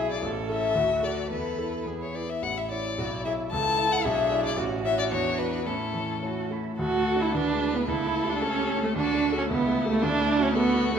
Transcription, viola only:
0.00 0.23 E4 medium
0.24 0.78 C#4 medium
0.76 1.30 F#4 medium
1.31 1.88 A4 soft
1.87 2.23 G#4 soft
2.43 2.95 E4 soft
2.99 3.51 E4 medium
3.52 4.07 E4 medium
4.05 4.57 D4 medium
4.58 5.13 C#4 medium
5.12 5.66 D4 medium
5.67 6.56 C#4 soft
6.79 7.23 F#4 medium
7.22 7.34 E4 medium
7.35 7.77 D4 medium
7.76 7.88 B3 medium
7.88 8.31 E4 medium
8.29 8.44 D4 medium
8.42 8.83 C#4 medium
8.84 8.89 A3 medium
8.96 9.36 D4 medium
9.38 9.43 C#4 medium
9.50 9.89 B3 medium
9.91 10.04 A3 medium
10.03 10.44 D4 loud
10.43 10.55 C#4 medium
10.55 10.94 B3 loud

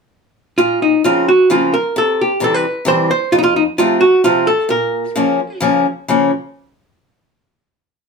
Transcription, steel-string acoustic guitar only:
0.58 0.93 A#2 medium
1.04 1.28 C#3 medium
1.04 1.28 F3 soft
1.04 1.28 A#3 soft
1.04 1.28 C4 medium
1.50 1.73 C#3 medium
1.50 1.74 F3 medium
1.50 1.74 A#3 soft
1.50 1.74 C4 soft
1.96 2.30 C3 medium
2.40 2.64 C3 medium
2.40 2.64 E3 soft
2.40 2.65 G3 soft
2.40 2.65 C4 soft
2.85 3.10 C3 medium
2.85 3.10 E3 medium
2.85 3.10 G3 medium
2.85 3.10 C4 medium
3.33 3.67 F2 medium
3.78 4.02 C3 medium
3.78 4.02 F3 soft
3.78 4.02 A3 soft
3.78 4.02 C4 medium
4.24 4.47 C3 medium
4.24 4.47 F3 soft
4.24 4.48 A3 medium
4.24 4.48 C4 medium
4.69 5.03 A#2 medium
5.16 5.39 C#3 medium
5.16 5.39 F3 soft
5.16 5.39 A#3 soft
5.16 5.40 C#4 medium
5.60 5.85 C#3 medium
5.60 5.85 F3 medium
5.60 5.85 A#3 medium
5.60 5.85 C#4 medium
6.08 6.30 C#3 medium
6.08 6.30 F3 medium
6.08 6.30 A#3 medium
6.08 6.30 C#4 medium

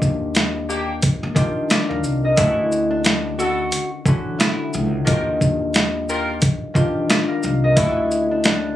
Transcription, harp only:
0.00 1.33 D#3 medium
0.00 1.35 D4 medium
0.00 1.36 F4 medium
0.00 1.37 G4 medium
1.35 2.43 D#3 loud
1.35 2.31 D4 medium
1.35 2.44 F4 medium
1.35 1.70 G4 loud
1.70 2.45 G4 medium
1.70 2.31 D5 medium
1.89 2.25 A#4 medium
1.89 2.44 F5 medium
2.25 4.37 A#4 medium
2.25 4.03 D#5 medium
2.36 4.05 D3 medium
2.36 4.06 C#4 medium
2.36 4.07 E4 medium
2.36 4.08 F#4 medium
4.06 5.12 D3 medium
4.06 5.12 C#4 medium
4.06 5.11 E4 medium
4.06 5.07 F#4 loud
5.05 6.73 D#3 medium
5.05 6.74 D4 medium
5.05 6.75 F4 medium
5.05 5.15 F#4 medium
5.14 6.76 G4 medium
6.74 7.82 D#3 medium
6.74 7.70 D4 medium
6.74 7.83 F4 medium
6.74 7.09 G4 loud
7.10 7.84 G4 medium
7.10 7.70 D5 medium
7.28 7.64 A#4 medium
7.28 7.83 F5 medium
7.64 8.76 A#4 medium
7.64 8.76 D#5 medium
7.76 8.76 D3 medium
7.76 8.76 C#4 medium
7.76 8.76 E4 medium
7.76 8.76 F#4 medium

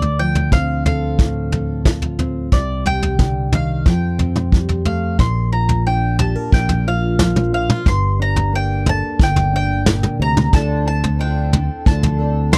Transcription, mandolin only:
0.00 0.20 D5 medium
0.19 0.52 G5 medium
0.53 0.85 F5 medium
0.86 1.82 F5 medium
2.53 2.84 D5 medium
2.87 3.54 G5 medium
3.55 3.87 F5 medium
3.88 4.83 G5 medium
4.86 5.19 F5 medium
5.20 5.52 C6 medium
5.53 5.86 A#5 medium
5.87 6.17 G5 medium
6.19 6.50 A5 medium
6.54 6.87 G5 medium
6.88 7.53 F5 medium
7.54 7.88 F5 medium
7.88 8.21 C6 medium
8.22 8.55 A#5 medium
8.55 8.88 G5 medium
8.89 9.22 A5 medium
9.23 9.55 G5 medium
9.56 10.17 G5 medium
10.22 10.54 A#5 medium
10.54 10.86 A5 medium
10.88 11.20 A5 medium
11.21 11.86 G5 medium
11.87 12.52 A5 medium
12.53 12.57 C6 medium

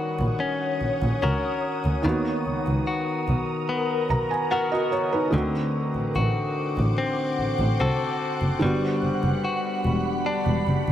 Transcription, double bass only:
0.20 0.28 A#1 medium
0.82 0.88 A#1 soft
1.02 1.10 A#1 medium
1.23 1.31 C#2 medium
1.84 1.93 D2 medium
2.05 2.13 D#2 loud
2.46 2.53 C#2 soft
2.67 2.75 C#2 medium
3.28 3.36 B1 medium
4.10 4.18 B1 medium
5.33 5.41 D2 loud
5.95 6.02 A1 soft
6.16 6.24 A1 medium
6.77 6.85 A1 loud
7.39 7.46 A1 soft
7.59 7.67 A1 medium
7.80 7.88 C2 medium
8.42 8.50 F#1 medium
8.62 8.70 G1 loud
9.03 9.10 F#1 soft
9.24 9.32 F#1 medium
9.85 9.93 E1 medium
10.47 10.55 E1 medium
10.67 10.75 F#1 medium
10.88 10.92 F#1 medium

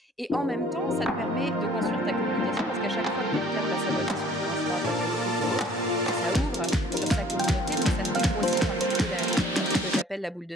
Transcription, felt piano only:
0.29 0.85 F3 medium
0.29 0.86 C4 medium
0.29 0.86 D#4 medium
0.29 0.87 G4 medium
0.34 0.87 A#4 medium
0.86 1.62 F3 medium
0.86 1.62 C4 medium
0.86 1.63 D#4 medium
0.86 1.63 G4 medium
0.86 1.64 A#4 medium
1.81 2.36 G3 medium
1.81 2.38 A#3 medium
1.81 2.37 D4 medium
1.81 2.37 F4 medium
1.81 2.37 A5 medium
1.85 2.38 C5 medium
2.38 3.30 G3 medium
2.38 3.31 A#3 medium
2.38 3.31 D4 medium
2.38 3.31 F4 medium
2.38 3.32 C5 medium
2.38 3.32 A5 medium
3.31 3.87 D#3 medium
3.31 3.87 A#3 medium
3.31 3.88 F4 medium
3.31 3.88 G4 medium
3.35 3.89 D5 medium
3.88 4.81 D#3 medium
3.88 4.82 A#3 medium
3.88 4.82 F4 medium
3.88 4.83 G4 medium
3.92 4.83 D5 medium
4.83 5.38 A#2 medium
4.83 5.38 A#3 medium
4.83 5.39 D4 medium
4.83 5.39 A5 medium
4.87 5.40 C5 medium
5.39 6.32 A#2 medium
5.39 6.33 A#3 medium
5.39 6.33 D4 medium
5.39 6.34 C5 medium
5.39 6.34 A5 medium
6.33 6.89 F3 medium
6.33 6.89 C4 medium
6.33 6.90 D#4 medium
6.33 6.90 G4 medium
6.38 6.91 A#4 medium
6.90 7.65 F3 medium
6.90 7.66 C4 medium
6.90 7.66 D#4 medium
6.90 7.67 G4 medium
6.90 7.67 A#4 medium
7.84 8.40 G3 medium
7.84 8.41 A#3 medium
7.84 8.40 D4 medium
7.84 8.41 F4 medium
7.84 8.42 C5 loud
7.84 8.41 A5 medium
8.41 9.34 G3 medium
8.41 9.35 A#3 medium
8.41 9.35 D4 medium
8.41 9.35 F4 medium
8.41 9.36 C5 medium
8.41 9.35 A5 medium
9.36 9.91 D#3 medium
9.36 9.91 A#3 medium
9.36 9.92 F4 medium
9.36 9.92 G4 medium
9.40 9.93 D5 loud
9.92 10.02 D#3 medium
9.92 10.02 A#3 medium
9.92 10.02 F4 medium
9.92 10.02 G4 medium
9.92 10.02 D5 medium

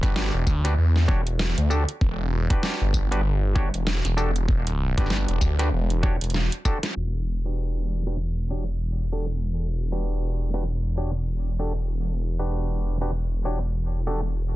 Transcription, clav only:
0.03 0.60 D4 medium
0.03 0.60 F#4 medium
0.03 0.60 G4 medium
0.03 0.60 B4 medium
0.64 0.74 D4 medium
0.64 0.74 F#4 medium
0.64 0.74 G4 medium
0.64 0.74 B4 medium
1.08 1.21 D4 medium
1.08 1.21 F#4 medium
1.08 1.21 G4 medium
1.08 1.21 C#5 loud
1.70 1.83 D4 medium
1.70 1.83 F#4 medium
1.70 1.83 G4 medium
1.70 1.83 A4 medium
2.50 3.08 D4 medium
2.50 3.08 F#4 medium
2.50 3.08 G4 medium
2.50 3.08 B4 medium
3.11 3.21 D4 medium
3.11 3.21 F#4 medium
3.11 3.21 G4 medium
3.11 3.21 B4 loud
3.55 3.69 D4 medium
3.55 3.69 F#4 medium
3.55 3.69 G4 medium
3.55 3.69 C#5 loud
4.17 4.30 D4 medium
4.17 4.30 F#4 medium
4.17 4.30 G4 medium
4.17 4.31 A4 medium
4.97 5.55 D4 medium
4.97 5.55 F#4 medium
4.97 5.55 G4 medium
4.97 5.55 B4 medium
5.59 5.69 D4 medium
5.59 5.69 F#4 medium
5.59 5.69 G4 medium
5.59 5.68 B4 loud
6.03 6.16 D4 medium
6.03 6.16 F#4 medium
6.03 6.16 G4 medium
6.03 6.16 C#5 loud
6.65 6.78 D4 medium
6.65 6.78 F#4 medium
6.65 6.78 G4 medium
6.65 6.78 A4 medium
7.45 8.03 D4 medium
7.45 8.03 F#4 medium
7.45 8.03 G4 medium
7.45 8.03 B4 medium
8.07 8.16 D4 medium
8.07 8.16 F#4 medium
8.07 8.16 G4 medium
8.07 8.16 B4 medium
8.50 8.64 D4 medium
8.50 8.64 F#4 medium
8.50 8.64 G4 medium
8.50 8.64 C#5 medium
9.12 9.26 D4 medium
9.12 9.26 F#4 medium
9.12 9.26 G4 medium
9.12 9.26 A4 medium
9.92 10.50 D4 medium
9.92 10.50 F#4 medium
9.92 10.50 G4 medium
9.92 10.50 B4 medium
10.54 10.63 D4 medium
10.54 10.63 F#4 medium
10.54 10.63 G4 medium
10.54 10.63 B4 medium
10.97 11.11 D4 medium
10.97 11.11 F#4 medium
10.97 11.11 G4 medium
10.97 11.11 C#5 medium
11.59 11.73 D4 medium
11.59 11.73 F#4 medium
11.59 11.73 G4 medium
11.59 11.73 A4 medium
12.39 12.97 D4 medium
12.39 12.97 F#4 medium
12.39 12.97 G4 medium
12.39 12.97 B4 medium
13.01 13.11 D4 medium
13.01 13.11 F#4 medium
13.01 13.11 G4 medium
13.01 13.11 B4 medium
13.45 13.58 D4 medium
13.45 13.58 F#4 medium
13.45 13.58 G4 medium
13.45 13.58 C#5 medium
14.07 14.20 D4 medium
14.07 14.20 F#4 medium
14.07 14.20 G4 medium
14.07 14.20 A4 medium

